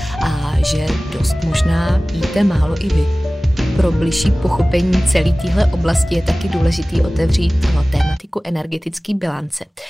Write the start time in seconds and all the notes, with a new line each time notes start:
Already playing: A1 F5
0.06 ride, shaker
0.14 F#5 G5
0.19 A#1, ride, shaker
0.41 shaker
0.53 kick, shaker
0.63 D5
0.74 ride, high conga, shaker
0.87 D2, snare, hi-hat pedal, ride, high conga, shaker
1.07 snare, high conga, shaker
1.20 D2, kick, low conga, shaker
1.30 E5
1.41 ride, shaker
1.52 D#2 D#5, kick, ride, shaker
1.75 shaker
1.86 G3 A3 D4 F4 D5, kick, high conga, shaker
2.09 muted upright bass stroke, ride, shaker
2.21 F2 C5, snare, hi-hat pedal, ride, shaker
2.43 shaker
2.55 kick, low conga, shaker
2.67 A#4
2.76 ride, shaker
2.89 D2 A4, ride, shaker
3.10 shaker
3.23 D5, shaker
3.44 kick, ride, high conga, shaker
3.57 B1 A#3 C#4 D#4, snare, hi-hat pedal, ride, high conga, shaker
3.76 kick, snare, high conga, shaker
3.91 A1 A#4, low conga, shaker
4.12 ride, shaker
4.25 A#1 C4 D4 A4, kick, ride, shaker
4.46 high conga, shaker
4.59 F5, kick, high conga, low conga, shaker
4.79 muted upright bass stroke, ride, shaker
4.92 C2 E5, snare, hi-hat pedal, ride, shaker
5.13 shaker
5.17 D5
5.26 kick, low conga, shaker
5.39 E5
5.46 snare, ride, shaker
5.58 D2 C4 D4 F4 F5, kick, ride, shaker
5.80 shaker
5.93 E5, kick, shaker
6.14 ride, high conga, shaker
6.27 E2 F5, snare, hi-hat pedal, ride, shaker
6.47 G5, snare, high conga, shaker
6.61 kick, snare, low conga, shaker
6.82 ride, shaker
6.94 D2 E3 A3 D4 G4 C5, kick, ride, shaker
7.16 high conga, shaker
7.29 kick, low conga, shaker
7.49 ride, shaker
7.63 C2, snare, hi-hat pedal, ride, shaker
7.83 shaker
7.96 kick, low conga, shaker
8.00 G5